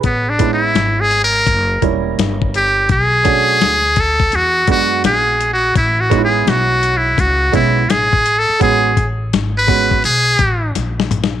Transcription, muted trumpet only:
0.05 B3
0.30 D4
0.53 E4
1.00 G#4
1.24 A#4
2.56 G4
2.92 G#4
4.00 A4
4.35 F#4
4.71 F#4
5.05 G#4
5.53 F#4
5.77 E4
6.01 F#4
6.25 G#4
6.49 F#4
6.97 E4
7.20 F#4
7.55 E4
7.90 G#4
8.39 A4
8.62 G#4
9.58 B4
10.05 G#4

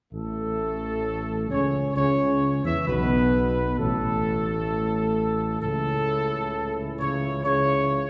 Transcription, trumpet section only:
0.13 A4
1.51 C#5
1.96 C#5
2.66 E5
2.87 B4
3.79 A4
5.60 A4
6.99 C#5
7.44 C#5

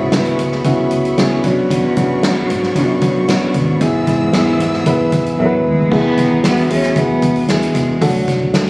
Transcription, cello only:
Already playing: G#2
1.71 E2
2.24 F#2
2.50 G#2
2.76 F#2
3.04 F#2
3.56 G#2
5.39 F#3
5.66 G#3
5.93 B3
6.45 B3
6.71 C#4
6.97 B3
7.49 G#3
8.02 F#3

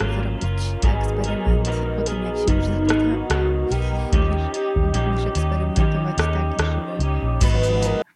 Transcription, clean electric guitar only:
0.00 F#3 A#3 C#4 F4 A#4
0.42 C#4 F4 A#4
0.83 G#2 D#3 F#3 B3 D#4 A#4
1.26 F#3 B3 D#4 A#4
1.66 G#2 D#3 F#3 B3 D#4 A#4
2.07 F#3 B3 D#4 A#4
2.48 F#3 B3 D#4 A#4
2.87 F#3 B3 D#4 A#4
3.30 G#2 D#3 F#3 B3 D#4 A#4
3.71 B3 D#4 A#4
4.12 D#3 F3 C#4 D#4 G4
4.53 C#4 D#4 G4
4.94 D#3 F3 C#4 D#4 G4
5.35 C#4 D#4 G4
5.76 F3 C#4 D#4 G4
6.18 C#4 D#4 G4
6.60 D#3 F3 C#4 D#4 G4
7.01 C#4 D#4 G4
7.40 G#2 D#3 F#3 B3 D#4
7.81 F#3 B3 D#4

